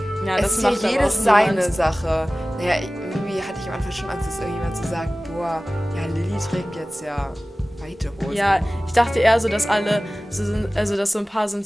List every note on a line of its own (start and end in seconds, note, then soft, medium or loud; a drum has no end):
0.00 0.26 G1 medium
0.00 2.24 C3 medium
0.00 2.25 G3 medium
0.00 2.25 D4 medium
0.00 1.82 A4 loud
0.00 2.25 B4 medium
0.16 closed hi-hat medium
0.16 maracas soft
0.41 kick medium
0.41 maracas soft
0.59 closed hi-hat loud
0.59 maracas medium
0.83 maracas soft
1.00 2.14 A3 medium
1.00 2.14 C4 medium
1.00 2.15 D4 medium
1.00 2.15 G4 medium
1.00 2.16 B4 medium
1.00 1.24 D5 medium
1.00 kick medium
1.00 closed hi-hat medium
1.00 maracas soft
1.25 1.42 E5 medium
1.25 maracas soft
1.44 1.67 G5 medium
1.44 finger snap medium
1.44 snare loud
1.44 closed hi-hat medium
1.44 maracas medium
1.47 finger snap loud
1.67 2.24 A5 medium
1.67 kick medium
1.67 maracas soft
1.86 2.21 E1 medium
1.86 kick medium
1.86 open hi-hat soft
1.86 maracas soft
2.10 kick loud
2.10 maracas soft
2.27 2.83 A1 medium
2.27 2.85 A3 medium
2.27 2.85 C4 medium
2.27 2.73 C4 medium
2.27 2.86 D4 medium
2.27 2.86 G4 medium
2.27 2.87 B4 medium
2.27 kick medium
2.27 closed hi-hat medium
2.27 maracas medium
2.52 maracas soft
2.71 3.15 D4 medium
2.71 closed hi-hat medium
2.94 4.23 A3 medium
2.94 4.24 C4 medium
2.94 4.24 D4 medium
2.94 4.24 G4 medium
2.94 4.25 A4 medium
2.94 maracas soft
3.11 3.97 G4 loud
3.11 finger snap medium
3.11 snare loud
3.11 closed hi-hat medium
3.11 maracas medium
3.16 finger snap medium
3.37 muted fingered electric bass stroke soft
3.37 maracas soft
3.54 4.10 B1 medium
3.54 open hi-hat soft
3.54 maracas soft
3.80 kick medium
3.80 maracas soft
3.97 4.85 G4 loud
3.97 closed hi-hat medium
3.97 maracas medium
4.21 kick medium
4.21 maracas soft
4.39 4.60 A1 medium
4.39 5.52 A3 medium
4.39 5.53 C4 medium
4.39 5.53 D4 medium
4.39 5.53 G4 medium
4.39 5.54 A4 medium
4.39 closed hi-hat medium
4.39 maracas soft
4.63 4.98 A2 medium
4.63 kick medium
4.63 maracas soft
4.83 5.26 E4 medium
4.83 finger snap medium
4.83 snare loud
4.83 closed hi-hat medium
4.83 maracas medium
4.85 finger snap medium
5.06 kick medium
5.06 maracas soft
5.25 6.51 D4 medium
5.25 closed hi-hat soft
5.25 maracas soft
5.49 maracas soft
5.65 6.01 G1 loud
5.65 6.23 C4 medium
5.65 6.24 F4 medium
5.65 6.24 G4 medium
5.65 6.23 A4 medium
5.65 6.24 A#4 loud
5.65 closed hi-hat medium
5.65 maracas medium
5.91 maracas soft
6.09 6.43 G1 medium
6.09 closed hi-hat medium
6.32 7.77 C4 medium
6.32 7.77 F4 medium
6.32 7.77 G4 medium
6.32 6.34 A4 medium
6.32 6.39 A4 medium
6.32 maracas soft
6.41 7.81 A#4 medium
6.50 finger snap medium
6.50 snare loud
6.50 closed hi-hat medium
6.50 maracas medium
6.54 finger snap medium
6.75 maracas soft
6.92 closed hi-hat medium
6.92 maracas soft
7.18 kick medium
7.18 maracas soft
7.35 closed hi-hat medium
7.35 maracas medium
7.59 kick medium
7.59 maracas soft
7.78 closed hi-hat medium
7.78 maracas soft
8.01 kick medium
8.01 maracas soft
8.20 finger snap medium
8.20 snare loud
8.20 closed hi-hat medium
8.20 maracas medium
8.23 finger snap medium
8.44 8.59 F1 medium
8.44 maracas soft
8.60 9.51 E1 medium
8.60 9.55 D3 medium
8.60 9.54 G3 medium
8.60 9.55 E4 medium
8.60 9.56 F#4 medium
8.60 8.70 G4 medium
8.60 kick loud
8.60 closed hi-hat medium
8.60 maracas soft
8.70 9.59 A4 loud
8.86 maracas soft
9.03 10.95 D3 medium
9.03 10.95 G3 medium
9.03 10.95 A3 medium
9.03 9.22 C#4 medium
9.03 10.95 F#5 medium
9.03 closed hi-hat medium
9.03 maracas medium
9.28 maracas soft
9.47 10.28 D4 loud
9.47 closed hi-hat medium
9.70 9.76 F#3 medium
9.70 10.95 D4 medium
9.70 10.95 E4 medium
9.70 10.95 F#4 medium
9.70 10.95 B4 medium
9.70 maracas soft
9.76 10.95 G3 medium
9.87 finger snap medium
9.87 snare loud
9.87 closed hi-hat medium
9.87 maracas medium
9.92 finger snap medium
10.13 muted fingered electric bass stroke soft
10.13 maracas soft
10.30 10.86 G1 medium
10.30 open hi-hat soft
10.30 maracas soft
10.56 kick medium
10.56 maracas soft
10.73 10.95 E4 medium
10.73 closed hi-hat medium
10.73 maracas medium